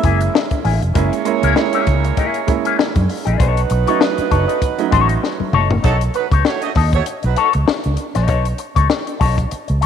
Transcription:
Already playing: G#3 A#3 C#4 E4 E5
0.03 F#1 A#3 E4 G#4, kick, closed hi-hat
0.21 muted clean electric guitar stroke, closed hi-hat
0.34 muted clean electric guitar stroke, snare
0.51 muted clean electric guitar stroke, kick, closed hi-hat
0.64 A1 A#3 E4 G#4, open hi-hat
0.82 F1, muted clean electric guitar stroke, closed hi-hat
0.94 F#1 G#3 A#3 C#4 E4 G#4 C#5, kick, closed hi-hat
1.13 closed hi-hat
1.25 G#3 A#3 C#4 E4, muted clean electric guitar stroke, closed hi-hat
1.42 C#2 A#3 E4 A#4, closed hi-hat
1.55 G#3 A#3 C#4 E4, muted clean electric guitar stroke, snare
1.73 A#3 E4 G#4, closed hi-hat
1.87 C#2, muted clean electric guitar stroke, kick, closed hi-hat
2.04 muted clean electric guitar stroke, closed hi-hat
2.17 A#3 E4 G#4, kick, closed hi-hat
2.34 closed hi-hat
2.47 G#3 A#3 C#4 E4, muted clean electric guitar stroke, kick, closed hi-hat
2.65 A#3 E4 G#4, closed hi-hat
2.78 muted clean electric guitar stroke, snare
2.95 F#2, muted clean electric guitar stroke, kick, closed hi-hat
3.09 open hi-hat
3.25 A#1 A#3 E4 G#4, closed hi-hat
3.38 B1 F#3 D#4 A4 B4 C#5, kick, closed hi-hat
3.57 closed hi-hat
3.70 B1, muted clean electric guitar stroke, closed hi-hat
3.87 F#3 A3 C#4 D#4 A4 C#5, closed hi-hat
4.00 muted clean electric guitar stroke, snare
4.17 muted clean electric guitar stroke, muted fingered electric bass stroke, closed hi-hat
4.30 F#1 D#4 A4 C#5, kick, closed hi-hat
4.48 D#4 A4 D#5, closed hi-hat
4.62 muted clean electric guitar stroke, kick, closed hi-hat
4.78 F#3 A3 C#4 D#4, muted clean electric guitar stroke, closed hi-hat
4.91 A1 D#4 A4 C#5, kick, closed hi-hat
5.09 muted clean electric guitar stroke, closed hi-hat
5.22 muted clean electric guitar stroke, snare
5.39 muted clean electric guitar stroke, muted fingered electric bass stroke, high tom
5.53 F#1 D#4 A4 C#5, mid tom
5.70 muted clean electric guitar stroke, floor tom
5.83 B1 F#3 D#4 A4 C#5, kick, closed hi-hat
6.01 closed hi-hat
6.14 F#3 D#4 B4, muted clean electric guitar stroke, closed hi-hat
6.32 C#2 D#4 A4 C#5, kick, closed hi-hat
6.45 A3 F#4 C#5, snare
6.62 A3 F#4 D#5, muted clean electric guitar stroke, closed hi-hat
6.75 D#2 D#4 A4 D#5, kick, open hi-hat
6.93 A3 F#4 C#5, muted clean electric guitar stroke, kick, closed hi-hat
7.06 muted clean electric guitar stroke, closed hi-hat
7.23 B1 F#3 D#4 B4, muted clean electric guitar stroke, closed hi-hat
7.36 F#3 D#4 A4 C#5, closed hi-hat
7.53 C#2, muted clean electric guitar stroke, closed hi-hat
7.66 muted clean electric guitar stroke, snare
7.84 C#2, muted clean electric guitar stroke, closed hi-hat
7.97 closed hi-hat
8.15 A#1 D#4 A4 C#5, snare, closed hi-hat
8.27 B1 D#4 A4 C#5, kick, closed hi-hat
8.45 closed hi-hat
8.58 muted clean electric guitar stroke, closed hi-hat
8.75 C#2 D#4 A4 C#5, kick, closed hi-hat
8.90 snare
9.07 muted clean electric guitar stroke, closed hi-hat
9.19 B1 D#4 A4 C#5, kick, open hi-hat
9.37 muted clean electric guitar stroke, kick, closed hi-hat
9.50 muted clean electric guitar stroke, muted fingered electric bass stroke, closed hi-hat
9.68 C#2, muted clean electric guitar stroke, closed hi-hat
9.81 D#4 A4, closed hi-hat

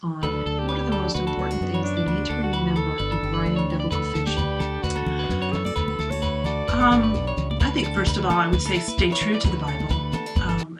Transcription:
0.23 D2 D3 F#3 D4 A4 B4, low agogo
0.46 D2 D4 A4
0.59 G4
0.69 B4, low agogo
0.92 D4 A4, low agogo
1.14 D2 D3 D4 F#4 B4
1.27 A4, low agogo
1.37 D2 B3
1.51 D4
1.61 F#2 B3 D4
1.74 C#5, low agogo
1.83 D4 F#4
1.97 D5
2.06 D2 D3 F#4, muted clean electric guitar stroke, low agogo
2.30 D2 F#4 A4
2.43 F#4
2.53 E3 B4, low agogo
2.76 F#3 A4, low agogo
2.98 G1 G2 D4 B4
3.11 A4, low agogo
3.23 G1 G4
3.34 B4
3.45 D2 D3 D4
3.56 C#5, low agogo
3.70 G4
3.80 D5
3.91 D2 D3 A4 B4, muted steel-string acoustic guitar stroke, low agogo, shekere
4.14 D2 D4 A4, shekere
4.26 G4, high conga
4.37 D4 B4, low agogo, shekere
4.59 D4 A4, low conga, low agogo, shekere
4.83 D2 D3 C#4 F#4 B4, shekere
4.96 A4, high conga, low agogo
5.06 D2 C#4, low conga
5.19 B4
5.29 F#2 B3 C#4, shekere
5.42 C#5, low agogo
5.52 E4 A4, low conga, shekere
5.65 F#4 D5, high conga
5.76 D2 D3 B4, muted steel-string acoustic guitar stroke, low agogo, shekere
5.88 F#4, high conga
5.99 D2 E4 A4, low conga, shekere
6.10 F#4 C#5, high conga
6.22 A3 F#4 B4, low agogo, shekere
6.44 F#4 A4 D5, low conga, low agogo, shekere
6.67 G1 G2 D4 B4, shekere
6.80 A4, high conga, low agogo
6.91 G1 G4, low conga, shekere
7.03 B4, high conga
7.14 B1 B2, shekere
7.27 C#5, low agogo
7.37 C#2 C#3, low conga, shekere
7.51 D5, high conga
7.60 D2 D3 D4 B4, kick, cross-stick, crash, low agogo, shekere
7.83 G4 A4, closed hi-hat, shekere
7.96 high conga, shekere
8.07 D2 A3 B4, kick, cross-stick, low agogo, shekere
8.30 D4 A4, cross-stick, closed hi-hat, high conga, low conga, low agogo
8.53 D2 B4, muted steel-string acoustic guitar stroke, kick, high conga, shekere
8.64 A4, cross-stick, low agogo, shekere
8.74 E4, closed hi-hat, shekere
8.88 B4, high conga
8.97 B3, kick, shekere
9.11 C#5, cross-stick, low agogo
9.20 C#4, closed hi-hat, low conga, shekere
9.33 D5, shekere
9.44 D2 D3 A3 D4 F#4 B4, kick, cross-stick, low agogo, shekere
9.68 G4 A4, closed hi-hat
9.79 high conga, shekere
9.89 D2 A3 B4, kick, cross-stick, low agogo, shekere
10.12 B3 A4, cross-stick, closed hi-hat, high conga, low conga, low agogo, shekere
10.26 D4
10.35 G1 B3 B4, muted steel-string acoustic guitar stroke, kick, high conga, shekere
10.48 A4, cross-stick, low agogo, shekere
10.58 closed hi-hat, shekere

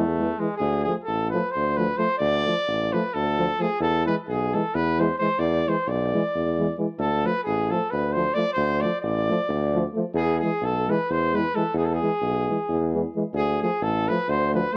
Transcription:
Already playing: E2 A3
0.17 E3 G#3
0.39 E3 G#3
0.57 D2 G#4
0.83 F3 A3 G#4
1.04 A1 A4
1.30 F3 A3 B4
1.51 C5
1.56 D2
1.77 F3 A3 B4
1.97 F3 A3 C5
2.18 D2 D5
2.45 F3 A3
2.68 A1
2.93 F3 A3 B4
3.14 D2 A4
3.39 F3 A3
3.59 F3 A3 G#4
3.80 E2 A4
4.06 E3 G#3 B4
4.28 B1 G#4
4.54 E3 G#3 A4
4.75 E2 B4
4.99 E3 G#3 C5
5.18 E3 G#3 C5
5.39 E2 D5
5.68 E3 G#3 C5
5.87 B1 D5
6.14 E3 G#3
6.35 E2
6.59 E3 G#3
6.78 E3 G#3
6.99 D2 A4
7.24 F3 A3 B4
7.44 A1 G#4
7.71 F3 A3 A4
7.91 D2 B4
8.12 F3 C5
8.17 A3
8.34 F3 A3 D5
8.53 C5
8.57 D2
8.81 F3 A3 D5
9.01 A1 D5
9.29 F3 A3
9.49 D2
9.74 F3 A3
9.94 F3 A3
10.14 E2 G#4
10.39 E3 G#3 G#4
10.62 B1 A4
10.88 E3 G#3 B4
11.10 E2 C5
11.33 E3 G#3 B4
11.54 E3 G#3 A4
11.73 E2 G#4
11.85 A4
11.94 G#4
12.02 E3 G#3
12.22 B1
12.49 E3 G#3
12.68 E2
12.94 E3 G#3
13.15 E3 G#3
13.33 D2 G#4
13.61 F3 A3 G#4
13.81 A1 A4
14.08 F3 A3 B4
14.28 D2 C5
14.52 F3 A3 B4
14.73 C5

